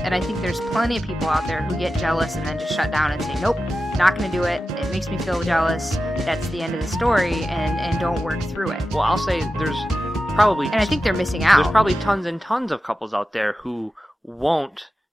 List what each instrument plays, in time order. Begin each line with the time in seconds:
Already playing: fingered electric bass A#1, clean electric guitar C3 D#4 G#4 C5
0.09 reed electric piano C4 C#4 D#4 G#4, flute A#4
0.21 clean electric guitar D#3, kick, snare, closed hi-hat, high conga, shekere
0.33 fingered electric bass A#1, clean electric guitar F3 D#4 G#4 C5, snare, closed hi-hat, high conga
0.46 flute A#4, closed hi-hat, shekere
0.59 clean electric guitar G3, snare
0.70 clean electric guitar C#4 D#4 G#4, muted clean electric guitar stroke, snare, open hi-hat, high conga, low conga, shekere
0.84 clean electric guitar G#3, kick, closed hi-hat
0.95 fingered electric bass G#1, closed hi-hat, high conga, shekere
1.09 clean electric guitar D#3 D#4 G#4 C5
1.20 reed electric piano C4 C#4 D#4 G#4, flute G#5, snare, closed hi-hat, high conga, shekere
1.34 kick, snare, closed hi-hat
1.45 fingered electric bass A#1, clean electric guitar F3, closed hi-hat, shekere
1.58 fingered electric bass C#2, clean electric guitar C#3 D#4 G#4 C5
1.70 clean electric guitar F3, reed electric piano C4 C#4 D#4 G#4, flute F5, closed hi-hat, high conga, shekere
1.84 snare
1.94 fingered electric bass G#1, clean electric guitar D#3 A#3 F4 C5, flute D#5, muted clean electric guitar stroke, kick, closed hi-hat, low conga, shekere
2.08 reed electric piano C4 F4 A#4
2.19 clean electric guitar C3, flute F5, kick, snare, closed hi-hat, high conga, shekere
2.33 fingered electric bass G#1, clean electric guitar D#3 D#4 F4 C5, snare, closed hi-hat, high conga
2.45 clean electric guitar F3, flute D#5, closed hi-hat, shekere
2.59 snare
2.69 clean electric guitar A#3 D#4 F4 C5, open hi-hat, high conga, low conga, shekere
2.83 clean electric guitar G#3, kick, closed hi-hat, low conga
2.94 fingered electric bass F1, clean electric guitar F3, closed hi-hat, shekere
3.08 clean electric guitar D#4 F4 C5, kick
3.18 clean electric guitar D#3, reed electric piano C4 F4 A#4, flute G#5, snare, closed hi-hat, high conga, shekere
3.32 clean electric guitar F3, kick, snare
3.45 fingered electric bass G#1, flute D#5, closed hi-hat, shekere
3.57 fingered electric bass C2, clean electric guitar G3 D#4 F4 C5
3.68 clean electric guitar F3, reed electric piano C4 F4 G#4, flute G#5, kick, open hi-hat, high conga, shekere
3.92 fingered electric bass A#1, clean electric guitar C3 C#4 D#4 G#4 C5, flute D#5, kick, closed hi-hat, low conga, shekere
4.07 reed electric piano C4 C#4 D#4 G#4
4.18 clean electric guitar D#3, flute G#5, kick, snare, closed hi-hat, high conga, shekere
4.32 fingered electric bass A#1, clean electric guitar F3 D#4 G#4 C5, snare, closed hi-hat, high conga
4.43 flute D#5, snare, closed hi-hat, shekere
4.58 clean electric guitar G3
4.68 clean electric guitar C#4 D#4 G#4 C5, flute C#5, closed hi-hat, high conga, low conga, shekere
4.82 clean electric guitar G#3, kick, snare, closed hi-hat, low conga
4.92 fingered electric bass G#1, closed hi-hat, high conga, shekere
5.07 clean electric guitar D#3 D#4 G#4 C5
5.17 reed electric piano C4 C#4 D#4 G#4, snare, closed hi-hat, high conga, shekere
5.32 kick, snare, closed hi-hat
5.42 fingered electric bass A#1, clean electric guitar F3, flute C#5, snare, closed hi-hat, shekere
5.56 fingered electric bass C#2, clean electric guitar C#3 D#4 G#4 C5, flute D#5
5.67 clean electric guitar F3, reed electric piano C4 C#4 D#4 G#4, flute F5, closed hi-hat, high conga, shekere
5.91 fingered electric bass G#1, clean electric guitar D#3 A#3 D#4 F4 C5, flute D#5, kick, closed hi-hat, low conga, shekere
6.04 reed electric piano C4 F4 A#4
6.16 clean electric guitar C3, kick, snare, closed hi-hat, high conga, shekere
6.30 fingered electric bass G#1, clean electric guitar D#3 D#4 F4 C5, snare, closed hi-hat
6.42 clean electric guitar F3, snare, closed hi-hat, shekere
6.59 snare
6.66 clean electric guitar A#3 D#4 F4 C5, closed hi-hat, high conga, low conga, shekere
6.81 clean electric guitar G#3, kick, snare, closed hi-hat, low conga
6.92 fingered electric bass F1, clean electric guitar F3, flute A#5, closed hi-hat, high conga, shekere
7.06 clean electric guitar D#4 F4 C5, flute A#5, kick
7.15 clean electric guitar D#3, reed electric piano C4 F4 A#4, snare, closed hi-hat, high conga, shekere
7.31 clean electric guitar F3, flute A#5, kick, snare
7.41 fingered electric bass G#1, flute G#5, closed hi-hat, shekere
7.55 fingered electric bass C2, clean electric guitar G3 D#4 F4 C5
7.65 clean electric guitar F3, reed electric piano C4 F4 A#4, kick, closed hi-hat, high conga, shekere
7.92 fingered electric bass A#1, clean electric guitar C3 C#4 D#4 G#4 C5, kick, closed hi-hat, low conga, shekere
8.04 reed electric piano C4 C#4 D#4 G#4
8.16 clean electric guitar D#3, kick, closed hi-hat, high conga, shekere
8.30 fingered electric bass A#1, clean electric guitar F3 D#4 G#4 C5, closed hi-hat
8.41 closed hi-hat, shekere
8.55 clean electric guitar G3
8.66 clean electric guitar C#4 D#4 G#4 C5, closed hi-hat, high conga, low conga, shekere
8.79 clean electric guitar G#3, kick, closed hi-hat, low conga
8.91 fingered electric bass G#1, flute A#5, closed hi-hat, high conga, shekere
9.04 clean electric guitar D#3 D#4 G#4 C5, flute G#5
9.13 reed electric piano C4 C#4 D#4 G#4, flute C#6, closed hi-hat, high conga, shekere
9.28 flute A#5, kick, closed hi-hat
9.40 fingered electric bass A#1, clean electric guitar D#3, flute G#5, closed hi-hat, shekere
9.54 fingered electric bass A#1, clean electric guitar C#3 D#4 G#4 C5, flute C#6
9.64 clean electric guitar F3, reed electric piano C4 C#4 D#4 G#4, flute A#5, closed hi-hat, high conga, shekere
9.79 flute G#5
9.90 fingered electric bass G#1, clean electric guitar D#3 A#3 D#4 F4 C5, flute D#6, kick, closed hi-hat, low conga, shekere
10.03 reed electric piano C4 F4 A#4
10.15 clean electric guitar C3, flute A#5, kick, closed hi-hat, high conga, shekere
10.28 fingered electric bass G#1, clean electric guitar D#3 D#4 F4 C5, closed hi-hat, high conga
10.40 clean electric guitar F3, closed hi-hat, shekere
10.65 clean electric guitar A#3 D#4 F4 C5, closed hi-hat, high conga, low conga, shekere
10.78 clean electric guitar G#3, kick, closed hi-hat
10.89 fingered electric bass F1, clean electric guitar F3, closed hi-hat, high conga, shekere
11.03 clean electric guitar D#4 F4 C5, kick
11.12 reed electric piano C4 F4 A#4, closed hi-hat, high conga
11.17 shekere
11.28 clean electric guitar F3, kick
11.39 fingered electric bass G#1, closed hi-hat, high conga, shekere
11.52 fingered electric bass G#1, clean electric guitar G3 D#4 C5, low conga
11.64 clean electric guitar F3, reed electric piano C4 F4 A#4, kick, closed hi-hat, low conga, shekere
11.79 low conga
11.88 fingered electric bass A#1, clean electric guitar A#2 C#4 D#4 G#4 C5, reed electric piano C#4 D#4 G#4 C5, kick, crash, low conga, shekere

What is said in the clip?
And I think there's plenty of people out there who get jealous and then just shut down and say, "Nope, not going to do it. It makes me feel jealous. That's the end of the story," and and don't work through it. Well, I'll say there's probably And I think they're missing out. there's probably tons and tons of couples out there who won't